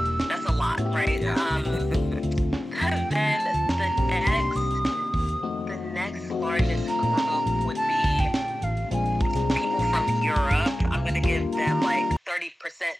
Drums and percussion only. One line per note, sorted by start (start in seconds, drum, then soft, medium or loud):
0.05 closed hi-hat medium
0.20 snare loud
0.33 closed hi-hat soft
0.49 kick medium
0.49 closed hi-hat medium
0.63 closed hi-hat medium
0.78 closed hi-hat medium
0.93 closed hi-hat soft
1.07 kick medium
1.07 closed hi-hat medium
1.21 closed hi-hat medium
1.36 snare loud
1.51 closed hi-hat soft
1.65 closed hi-hat medium
1.80 closed hi-hat medium
1.94 kick loud
1.94 closed hi-hat medium
2.23 closed hi-hat medium
2.38 kick medium
2.38 closed hi-hat medium
2.53 snare loud
2.82 closed hi-hat medium
2.96 closed hi-hat medium
3.11 closed hi-hat medium
3.40 closed hi-hat medium
3.54 closed hi-hat medium
3.69 snare loud
3.83 closed hi-hat soft
3.97 kick medium
3.97 closed hi-hat medium
4.12 closed hi-hat medium
4.27 kick loud
4.27 closed hi-hat medium
4.41 closed hi-hat soft
4.56 closed hi-hat medium
4.71 closed hi-hat medium
4.85 snare loud
5.14 kick medium
5.14 open hi-hat medium
5.29 closed hi-hat medium
6.59 kick loud
6.59 crash loud
6.88 snare soft
6.88 closed hi-hat medium
7.03 closed hi-hat medium
7.18 snare loud
7.31 closed hi-hat soft
7.47 closed hi-hat medium
7.61 closed hi-hat medium
7.75 closed hi-hat medium
8.04 kick medium
8.04 closed hi-hat medium
8.19 kick loud
8.19 closed hi-hat medium
8.34 snare loud
8.48 closed hi-hat soft
8.62 closed hi-hat medium
8.77 closed hi-hat medium
8.91 closed hi-hat loud
9.06 closed hi-hat soft
9.20 kick medium
9.20 closed hi-hat medium
9.36 snare soft
9.36 closed hi-hat medium
9.50 snare loud
9.79 closed hi-hat medium
9.94 closed hi-hat medium
10.08 closed hi-hat medium
10.22 closed hi-hat soft
10.36 kick medium
10.36 closed hi-hat medium
10.51 kick medium
10.51 closed hi-hat medium
10.66 snare loud
10.80 kick medium
10.94 closed hi-hat medium
11.09 closed hi-hat medium
11.23 kick loud
11.23 closed hi-hat loud
11.53 closed hi-hat medium
11.67 closed hi-hat medium
11.82 snare loud
12.11 closed hi-hat medium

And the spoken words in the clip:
That's a lot, right? Yeah. Um, then the next the next largest group would be people from Europe. I'm going to give them like 30%,